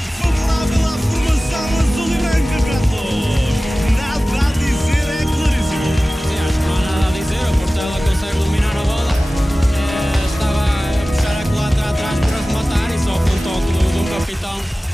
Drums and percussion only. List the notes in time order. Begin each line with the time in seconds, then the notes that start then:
0.24 kick, closed hi-hat
0.37 closed hi-hat
0.50 kick, closed hi-hat
0.63 closed hi-hat
0.76 kick, closed hi-hat
0.89 closed hi-hat
1.02 closed hi-hat
1.15 closed hi-hat
1.28 kick, closed hi-hat
1.41 closed hi-hat
1.54 closed hi-hat
1.67 closed hi-hat
1.80 kick, closed hi-hat
1.93 closed hi-hat
2.06 closed hi-hat
2.19 closed hi-hat
2.33 kick, closed hi-hat
2.46 closed hi-hat
2.59 kick, closed hi-hat
2.72 closed hi-hat
2.84 kick, closed hi-hat
2.98 closed hi-hat
3.11 closed hi-hat
3.24 closed hi-hat
3.37 kick, closed hi-hat
3.50 closed hi-hat
3.63 closed hi-hat
3.76 closed hi-hat
3.88 kick, closed hi-hat
4.02 closed hi-hat
4.15 closed hi-hat
4.28 closed hi-hat
4.41 kick, closed hi-hat
4.54 closed hi-hat
4.67 kick, closed hi-hat
4.80 closed hi-hat
4.93 kick, closed hi-hat
5.06 closed hi-hat
5.19 closed hi-hat
5.32 closed hi-hat
5.45 kick, closed hi-hat
5.58 closed hi-hat
5.71 closed hi-hat
5.84 closed hi-hat
5.98 kick, closed hi-hat
6.11 closed hi-hat
6.24 closed hi-hat
6.37 closed hi-hat
6.50 kick, closed hi-hat
6.63 closed hi-hat
6.76 kick, closed hi-hat
6.89 closed hi-hat
7.02 kick, closed hi-hat
7.15 closed hi-hat
7.28 closed hi-hat
7.41 closed hi-hat
7.54 kick, closed hi-hat
7.67 closed hi-hat
7.80 closed hi-hat
7.93 closed hi-hat
8.06 kick, closed hi-hat
8.19 closed hi-hat
8.32 closed hi-hat
8.45 closed hi-hat
8.58 kick, closed hi-hat
8.72 closed hi-hat
8.84 kick, closed hi-hat
8.98 closed hi-hat
9.11 kick, clap, closed hi-hat
9.24 closed hi-hat
9.37 closed hi-hat
9.50 closed hi-hat
9.63 kick, closed hi-hat
9.76 closed hi-hat
9.89 closed hi-hat
10.02 closed hi-hat
10.15 kick, clap, closed hi-hat
10.28 closed hi-hat
10.41 closed hi-hat
10.54 closed hi-hat
10.67 kick, closed hi-hat
10.80 closed hi-hat
10.93 kick, closed hi-hat
11.06 closed hi-hat
11.19 kick, clap, closed hi-hat
11.32 closed hi-hat
11.45 closed hi-hat
11.59 closed hi-hat
11.72 kick, clap, closed hi-hat
11.85 closed hi-hat
11.98 closed hi-hat
12.11 closed hi-hat
12.23 kick, clap, closed hi-hat
12.37 closed hi-hat
12.50 closed hi-hat
12.63 closed hi-hat
12.75 kick, closed hi-hat
12.89 closed hi-hat
13.02 kick, closed hi-hat
13.15 closed hi-hat
13.27 kick, clap, closed hi-hat
13.41 closed hi-hat
13.54 closed hi-hat
13.67 closed hi-hat
13.80 kick, closed hi-hat
13.93 closed hi-hat
14.06 closed hi-hat
14.19 closed hi-hat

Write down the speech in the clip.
favorável à formação azul e branca, Carlos. Nada a dizer, é claríssimo. Sim, acho que não há nada a dizer. O Portela consegue dominar a bola. É, estava a puxar a culatra atrás para rematar e sofre um toque do, do capitão